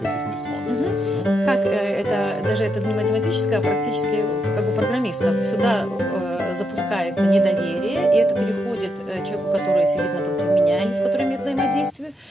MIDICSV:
0, 0, Header, 1, 2, 480
1, 0, Start_track
1, 0, Tempo, 792602
1, 24, Time_signature, 6, 3, 24, 8
1, 4823, Tempo, 801068
1, 7186, End_track
2, 0, Start_track
2, 0, Title_t, "Nylon-string guitar"
2, 0, Program_c, 0, 24
2, 27, Note_on_c, 0, 50, 61
2, 28, Note_on_c, 0, 76, 83
2, 153, Note_on_c, 0, 65, 42
2, 272, Note_on_c, 0, 62, 57
2, 397, Note_on_c, 0, 69, 42
2, 520, Note_on_c, 0, 45, 55
2, 632, Note_off_c, 0, 69, 0
2, 640, Note_on_c, 0, 69, 42
2, 727, Note_off_c, 0, 62, 0
2, 728, Note_off_c, 0, 69, 0
2, 729, Note_off_c, 0, 65, 0
2, 754, Note_on_c, 0, 55, 67
2, 756, Note_off_c, 0, 50, 0
2, 756, Note_off_c, 0, 76, 0
2, 758, Note_off_c, 0, 45, 0
2, 760, Note_on_c, 0, 74, 81
2, 882, Note_on_c, 0, 67, 45
2, 989, Note_off_c, 0, 67, 0
2, 996, Note_on_c, 0, 67, 58
2, 997, Note_off_c, 0, 74, 0
2, 1001, Note_on_c, 0, 72, 74
2, 1233, Note_off_c, 0, 72, 0
2, 1236, Note_on_c, 0, 71, 77
2, 1241, Note_on_c, 0, 50, 61
2, 1356, Note_off_c, 0, 67, 0
2, 1364, Note_on_c, 0, 67, 44
2, 1450, Note_off_c, 0, 67, 0
2, 1474, Note_on_c, 0, 45, 73
2, 1475, Note_off_c, 0, 55, 0
2, 1475, Note_off_c, 0, 71, 0
2, 1478, Note_off_c, 0, 50, 0
2, 1485, Note_on_c, 0, 72, 86
2, 1606, Note_on_c, 0, 69, 45
2, 1719, Note_on_c, 0, 60, 63
2, 1832, Note_off_c, 0, 69, 0
2, 1839, Note_on_c, 0, 69, 47
2, 1947, Note_off_c, 0, 45, 0
2, 1954, Note_on_c, 0, 45, 60
2, 2170, Note_off_c, 0, 60, 0
2, 2196, Note_off_c, 0, 45, 0
2, 2197, Note_off_c, 0, 69, 0
2, 2198, Note_on_c, 0, 50, 75
2, 2202, Note_off_c, 0, 72, 0
2, 2204, Note_on_c, 0, 69, 85
2, 2442, Note_on_c, 0, 62, 62
2, 2685, Note_on_c, 0, 45, 64
2, 2890, Note_off_c, 0, 62, 0
2, 2913, Note_off_c, 0, 69, 0
2, 2915, Note_on_c, 0, 72, 94
2, 2917, Note_off_c, 0, 45, 0
2, 2917, Note_off_c, 0, 50, 0
2, 2919, Note_on_c, 0, 48, 74
2, 3152, Note_on_c, 0, 71, 95
2, 3158, Note_on_c, 0, 55, 62
2, 3380, Note_off_c, 0, 72, 0
2, 3385, Note_off_c, 0, 55, 0
2, 3387, Note_on_c, 0, 72, 89
2, 3392, Note_on_c, 0, 55, 59
2, 3510, Note_off_c, 0, 71, 0
2, 3521, Note_on_c, 0, 67, 41
2, 3601, Note_off_c, 0, 55, 0
2, 3603, Note_off_c, 0, 48, 0
2, 3607, Note_off_c, 0, 67, 0
2, 3619, Note_off_c, 0, 72, 0
2, 3628, Note_on_c, 0, 72, 88
2, 3629, Note_on_c, 0, 53, 76
2, 3633, Note_on_c, 0, 60, 49
2, 3638, Note_on_c, 0, 65, 47
2, 3742, Note_off_c, 0, 65, 0
2, 3749, Note_on_c, 0, 65, 47
2, 3862, Note_off_c, 0, 60, 0
2, 3869, Note_on_c, 0, 60, 57
2, 3873, Note_on_c, 0, 76, 90
2, 4100, Note_off_c, 0, 53, 0
2, 4102, Note_off_c, 0, 76, 0
2, 4104, Note_on_c, 0, 77, 91
2, 4107, Note_on_c, 0, 53, 61
2, 4315, Note_off_c, 0, 65, 0
2, 4316, Note_off_c, 0, 53, 0
2, 4316, Note_off_c, 0, 60, 0
2, 4338, Note_off_c, 0, 77, 0
2, 4341, Note_on_c, 0, 74, 92
2, 4342, Note_off_c, 0, 72, 0
2, 4345, Note_on_c, 0, 55, 70
2, 4470, Note_on_c, 0, 60, 45
2, 4573, Note_off_c, 0, 60, 0
2, 4581, Note_on_c, 0, 60, 58
2, 4585, Note_on_c, 0, 72, 89
2, 4698, Note_off_c, 0, 60, 0
2, 4705, Note_on_c, 0, 60, 47
2, 4810, Note_off_c, 0, 74, 0
2, 4817, Note_on_c, 0, 74, 84
2, 4825, Note_on_c, 0, 50, 53
2, 4938, Note_off_c, 0, 72, 0
2, 4945, Note_on_c, 0, 72, 41
2, 5033, Note_off_c, 0, 50, 0
2, 5034, Note_off_c, 0, 72, 0
2, 5054, Note_off_c, 0, 55, 0
2, 5056, Note_on_c, 0, 71, 81
2, 5058, Note_off_c, 0, 74, 0
2, 5061, Note_on_c, 0, 55, 71
2, 5062, Note_off_c, 0, 60, 0
2, 5186, Note_on_c, 0, 67, 46
2, 5293, Note_off_c, 0, 67, 0
2, 5300, Note_on_c, 0, 67, 55
2, 5542, Note_on_c, 0, 50, 57
2, 5667, Note_on_c, 0, 74, 40
2, 5756, Note_off_c, 0, 50, 0
2, 5756, Note_off_c, 0, 67, 0
2, 5783, Note_off_c, 0, 71, 0
2, 5786, Note_off_c, 0, 55, 0
2, 5786, Note_on_c, 0, 50, 67
2, 5789, Note_off_c, 0, 74, 0
2, 5789, Note_on_c, 0, 74, 86
2, 6025, Note_on_c, 0, 62, 58
2, 6030, Note_off_c, 0, 74, 0
2, 6032, Note_on_c, 0, 72, 92
2, 6152, Note_on_c, 0, 69, 44
2, 6272, Note_off_c, 0, 72, 0
2, 6272, Note_on_c, 0, 45, 59
2, 6275, Note_on_c, 0, 74, 88
2, 6388, Note_off_c, 0, 69, 0
2, 6395, Note_on_c, 0, 69, 39
2, 6484, Note_off_c, 0, 69, 0
2, 6507, Note_off_c, 0, 74, 0
2, 6510, Note_off_c, 0, 62, 0
2, 6511, Note_off_c, 0, 45, 0
2, 6511, Note_off_c, 0, 50, 0
2, 6512, Note_on_c, 0, 55, 68
2, 6516, Note_on_c, 0, 74, 90
2, 6637, Note_on_c, 0, 67, 49
2, 6739, Note_off_c, 0, 67, 0
2, 6746, Note_on_c, 0, 67, 58
2, 6757, Note_on_c, 0, 77, 91
2, 6869, Note_off_c, 0, 74, 0
2, 6874, Note_on_c, 0, 71, 42
2, 6984, Note_on_c, 0, 50, 62
2, 6989, Note_off_c, 0, 77, 0
2, 6993, Note_on_c, 0, 79, 96
2, 7103, Note_off_c, 0, 71, 0
2, 7110, Note_on_c, 0, 71, 43
2, 7186, Note_off_c, 0, 50, 0
2, 7186, Note_off_c, 0, 55, 0
2, 7186, Note_off_c, 0, 67, 0
2, 7186, Note_off_c, 0, 71, 0
2, 7186, Note_off_c, 0, 79, 0
2, 7186, End_track
0, 0, End_of_file